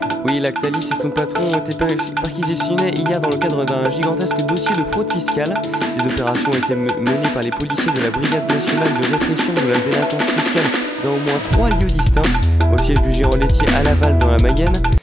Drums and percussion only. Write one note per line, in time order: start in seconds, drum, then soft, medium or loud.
0.02 low woodblock soft
0.10 closed hi-hat medium
0.10 low woodblock soft
0.28 closed hi-hat medium
0.28 low woodblock medium
0.46 closed hi-hat medium
0.56 low woodblock soft
0.64 closed hi-hat medium
0.74 low woodblock soft
0.82 closed hi-hat medium
0.91 low woodblock medium
1.17 closed hi-hat medium
1.17 low woodblock soft
1.35 closed hi-hat soft
1.35 low woodblock soft
1.38 closed hi-hat soft
1.40 closed hi-hat soft
1.43 closed hi-hat soft
1.45 closed hi-hat soft
1.47 closed hi-hat soft
1.50 closed hi-hat soft
1.52 closed hi-hat medium
1.53 closed hi-hat medium
1.53 low woodblock medium
1.71 closed hi-hat medium
1.81 low woodblock soft
1.89 closed hi-hat medium
1.99 low woodblock soft
2.07 closed hi-hat medium
2.17 low woodblock medium
2.25 closed hi-hat medium
2.43 closed hi-hat soft
2.43 low woodblock soft
2.45 closed hi-hat soft
2.48 closed hi-hat soft
2.50 closed hi-hat soft
2.52 closed hi-hat soft
2.54 closed hi-hat soft
2.56 closed hi-hat soft
2.58 closed hi-hat soft
2.60 closed hi-hat medium
2.60 low woodblock soft
2.78 closed hi-hat medium
2.78 low woodblock medium
2.96 closed hi-hat medium
3.06 low woodblock soft
3.14 closed hi-hat medium
3.24 low woodblock soft
3.32 closed hi-hat medium
3.42 low woodblock medium
3.50 closed hi-hat medium
3.68 closed hi-hat medium
3.68 low woodblock soft
3.85 low woodblock soft
4.03 closed hi-hat medium
4.03 low woodblock medium
4.21 closed hi-hat medium
4.31 low woodblock soft
4.39 closed hi-hat medium
4.49 low woodblock soft
4.57 closed hi-hat medium
4.66 low woodblock medium
4.69 low woodblock medium
4.74 closed hi-hat medium
4.74 low woodblock soft
4.78 low woodblock soft
4.81 low woodblock soft
4.93 closed hi-hat medium
4.93 low woodblock medium
5.10 closed hi-hat medium
5.10 low woodblock medium
5.28 closed hi-hat soft
5.28 low woodblock medium
5.46 closed hi-hat medium
5.56 low woodblock medium
5.64 closed hi-hat medium
5.74 low woodblock medium
5.82 kick medium
5.82 snare soft
5.82 closed hi-hat medium
5.82 low woodblock soft
5.99 closed hi-hat medium
5.99 low woodblock medium
6.10 snare soft
6.17 kick medium
6.17 closed hi-hat medium
6.27 low woodblock medium
6.35 snare medium
6.35 closed hi-hat medium
6.45 low woodblock medium
6.53 kick medium
6.53 snare medium
6.53 closed hi-hat medium
6.63 low woodblock medium
6.89 kick medium
6.89 closed hi-hat medium
6.89 low woodblock medium
7.07 snare medium
7.07 closed hi-hat medium
7.07 low woodblock soft
7.25 kick medium
7.25 snare medium
7.25 closed hi-hat medium
7.25 low woodblock medium
7.42 closed hi-hat medium
7.52 low woodblock medium
7.60 kick medium
7.60 closed hi-hat medium
7.70 low woodblock medium
7.78 snare medium
7.78 closed hi-hat medium
7.88 low woodblock medium
7.96 kick loud
7.96 snare soft
7.96 closed hi-hat medium
8.00 snare soft
8.02 snare medium
8.14 low woodblock medium
8.24 snare medium
8.32 kick medium
8.32 closed hi-hat medium
8.32 low woodblock medium
8.50 snare medium
8.50 closed hi-hat medium
8.50 low woodblock medium
8.67 kick medium
8.67 snare medium
8.67 closed hi-hat medium
8.77 low woodblock soft
8.81 low woodblock soft
8.86 snare medium
8.86 closed hi-hat medium
8.86 low woodblock soft
8.91 low woodblock soft
8.96 low woodblock medium
9.03 kick loud
9.03 snare medium
9.03 closed hi-hat medium
9.13 low woodblock medium
9.21 snare medium
9.21 closed hi-hat medium
9.39 kick loud
9.39 snare medium
9.39 closed hi-hat medium
9.39 low woodblock medium
9.57 snare medium
9.57 low woodblock medium
9.74 kick loud
9.74 snare medium
9.74 closed hi-hat medium
9.74 low woodblock medium
9.92 snare medium
9.92 closed hi-hat medium
10.02 low woodblock medium
10.10 kick loud
10.10 closed hi-hat medium
10.20 snare medium
10.20 low woodblock soft
10.28 snare medium
10.28 closed hi-hat medium
10.38 snare medium
10.38 low woodblock medium
10.46 kick loud
10.46 snare loud
10.46 closed hi-hat medium
10.56 snare medium
10.58 snare medium
10.60 snare medium
10.62 snare soft
10.64 snare loud
10.64 closed hi-hat medium
10.64 low woodblock medium
10.74 snare medium
11.28 snare medium
11.35 mid tom medium
11.45 mid tom medium
11.53 kick loud
11.53 closed hi-hat medium
11.53 low woodblock medium
11.71 closed hi-hat medium
11.71 low woodblock medium
11.81 kick medium
11.89 closed hi-hat medium
11.99 low woodblock medium
12.06 kick loud
12.17 low woodblock medium
12.25 snare loud
12.25 closed hi-hat medium
12.34 low woodblock medium
12.43 closed hi-hat medium
12.61 closed hi-hat medium
12.61 low woodblock medium
12.78 closed hi-hat medium
12.78 low woodblock medium
12.96 kick loud
12.96 closed hi-hat medium
12.96 low woodblock medium
13.14 closed hi-hat medium
13.24 kick medium
13.24 low woodblock medium
13.32 closed hi-hat medium
13.42 low woodblock medium
13.49 kick loud
13.49 closed hi-hat soft
13.60 low woodblock medium
13.68 snare loud
13.68 closed hi-hat medium
13.85 kick medium
13.85 snare medium
13.85 closed hi-hat medium
13.85 low woodblock medium
14.03 closed hi-hat medium
14.03 low woodblock medium
14.21 closed hi-hat medium
14.21 low woodblock medium
14.39 kick loud
14.39 closed hi-hat medium
14.49 low woodblock medium
14.57 closed hi-hat medium
14.67 kick medium
14.67 low woodblock medium
14.74 closed hi-hat medium
14.84 low woodblock medium
14.92 kick loud